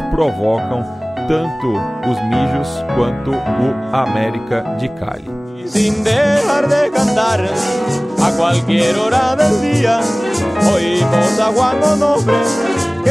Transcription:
grand piano
0.00 E3 B3 C#4 G#5
0.28 F#5
0.44 E5
0.58 F#2 C#3 A3 C#4 F#5
1.02 E5
1.17 B2 F#5
1.44 A5
1.60 B5
1.75 D#3 A3 B3 A5
2.03 F#5
2.17 G#5
2.32 E2 E3 G#3 B3 F#5
2.76 E5
2.89 C#2 E3 G#3 C#4 C#5
3.33 F#5
3.46 A2 F#3 A3 C#4 E5
4.06 B2 F#3 A3 D#4 G#5
4.51 F#5
4.65 E3 G#3 E4 E5
5.27 B2
5.89 E2
6.48 B3 F#4 D#5
6.63 D#4
6.78 F#4
6.92 D#4 G#4 E5
7.08 B3 B4 F#5
7.24 F#4
7.36 D#4
7.52 F#4 B4 G#5
7.65 B3 B4 F#5
7.80 D#4
7.94 F#4
8.10 D#4
8.23 C#3 A#4 E5
8.38 C#4
8.52 A#3
8.67 E4
8.80 C#3 F#4 D#5
8.97 C#4
9.12 A#3 E4 C#5
9.27 E4
9.41 D#3 B4 F#5
9.55 B3
9.70 F#3
9.84 D#4
9.98 G#3 D#4 B4
10.13 B3
10.27 G#3
10.41 D#4 E4 C#5
10.55 G#3 G#4 D#5
10.71 B3
10.84 G#3
11.00 D#4 G#4 E5
11.13 G#3 G#4 D#5
11.28 B3
11.42 G#3
11.58 D#4
11.71 A#3 G4 C#5
11.85 G4
12.01 C#4
12.14 G4
12.28 A#3 D#4 C5
12.45 C#4
12.57 C#4 G4 A#4
12.74 C#4

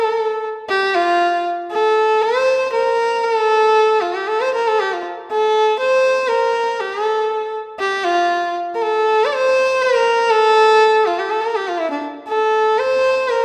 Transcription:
sarangi
Already playing: A4
0.69 G4
0.95 F4
1.71 A4
2.23 C5
2.72 A#4
3.25 A4
4.01 F4
4.14 G4
4.27 A4
4.40 C5
4.54 A#4
4.68 A4
4.80 G4
4.93 F4
5.31 A4
5.79 C5
6.28 A#4
6.80 G4
7.03 A4
7.80 G4
8.04 F4
8.74 A#4
8.82 A4
9.25 D5
9.33 C5
9.82 A#4
10.30 A4
11.07 F4
11.19 G4
11.30 A4
11.42 A#4
11.56 G4
11.68 F4
11.78 E4
11.91 D4
12.28 A4
12.78 C5
13.29 A#4

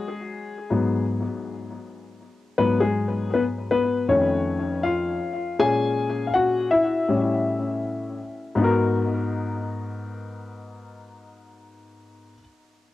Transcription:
grand piano
Already playing: G#3 G#4
0.70 G#2 F#3 B3
2.58 G#2 F#3 B3 B4
2.80 G#3 G#4
3.34 B3 B4
3.71 B3 B4
4.08 F2 D#3 A3 C#4 C#5
4.83 F4 F5
5.59 A#2 G#3 C#4 G#4 G#5
6.27 F5
6.34 F#4 F#5
6.71 E4 E5
7.09 A2 G3 C#4
8.55 G#2 B3
8.59 D#4 F#4
8.64 A#4

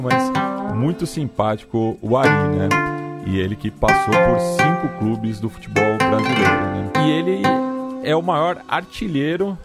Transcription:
koto
Already playing: D4 F4
0.10 C4
0.35 G3
0.60 G#3
0.76 A3
2.23 D3 D4
2.71 F4
3.48 D4
3.88 G4
4.12 F3 F4
4.59 G4
5.76 A4
6.00 C4
6.19 C6
6.24 G5 A5
6.29 D5 F5
6.36 A4 C5
6.42 D4 F4 G4
6.95 C4
7.44 C4

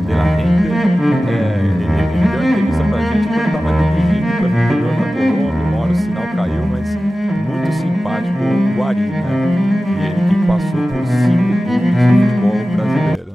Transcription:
cello
0.07 D#2
0.25 D#3
0.42 F3
0.58 G#3
0.72 A#3
0.86 F3
0.99 D3
1.12 C3
1.26 A#2
1.39 G#2
1.53 G2
1.70 F2
1.84 D#2
1.99 D#3
2.12 F3
2.26 A#3
2.40 C4
2.56 G3
2.69 D#2
2.83 G#3
2.97 A#3
3.12 G#3
3.29 A#3
3.47 D#3
3.62 D#2
3.80 D#3
3.94 F3
4.10 G#3
4.24 A#3
4.40 F3
4.54 A#2
4.70 D3
4.85 D#3
4.99 A#3
5.15 C4
5.32 G3
5.48 D#2
5.65 D#3
5.80 F3
5.98 G#3
6.14 A#3
6.32 F3
6.48 D#2
6.63 G3
6.79 G#3
6.96 G3
7.13 G#3
7.31 D#3
7.47 C3
7.63 D#3
7.79 F3
7.94 G#3
8.09 A#3
8.24 F3
8.36 C3
8.51 G3
8.66 G#3
8.81 G3
8.96 G#3
9.11 D#3
9.25 C3
9.43 F3
9.57 G3
9.71 G#3
9.85 G3
9.99 D#3
10.13 F3
10.29 G3
10.42 F3
10.59 D#3
10.74 D3
10.93 C3
11.06 B2
11.24 F3
11.39 G3
11.52 G#3
11.68 B3
11.81 F3
11.95 B2
12.09 G3
12.22 G#3
12.37 G3
12.53 G#3
12.67 F3
12.82 C3
12.97 D#3
13.12 F3

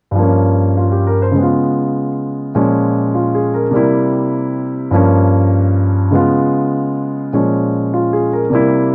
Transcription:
grand piano
0.11 G2
0.15 F3 A#3
0.22 C#4
0.77 F4
0.92 G4
1.07 A#4
1.22 C5
1.32 C#3 G#3
1.39 B3
1.43 F4
2.55 A#2 F3 G#3 C#4
3.15 F4
3.35 G#4
3.54 A#4
3.71 C3 G3 A#3
3.76 E4
4.91 G2 F3 A#3
4.95 C#4
6.11 C#3 G#3 B3
6.15 F4
7.33 A#2 F3 G#3 C#4
7.94 F4
8.13 G#4
8.33 A#4
8.50 C3 G3 A#3
8.55 E4

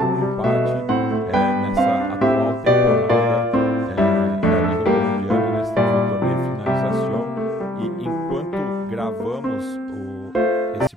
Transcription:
grand piano
Already playing: F#4
0.00 C3 F#3 A5
0.22 G3
0.44 B2 A3 E5
0.65 B3
0.89 A2 C4 F#5
1.11 A3
1.33 G2 B3 B4 G5
1.77 C4 F5
2.00 D4
2.21 A2 C4 G4 E5
2.66 B2 B3 G4 D5
2.87 A3
3.09 A#2 A#3 F4 D5
3.53 A2 C4
3.97 G2 G3 E4 E5
4.43 F2 A3 D4
4.64 A4
4.86 G2 A#3 G4
5.30 A2 A3 F4
5.53 E4
5.77 A#2 G3 D5
6.22 C3 F3
6.66 C3 G3 G4 E5
6.90 A3
7.13 A#3
7.37 A3
7.60 G3
7.81 F3
8.06 E3
8.29 F3
8.53 G3
8.99 A3
9.20 A#3
9.44 C4
10.35 A3 F4 C5
10.80 C3 D5

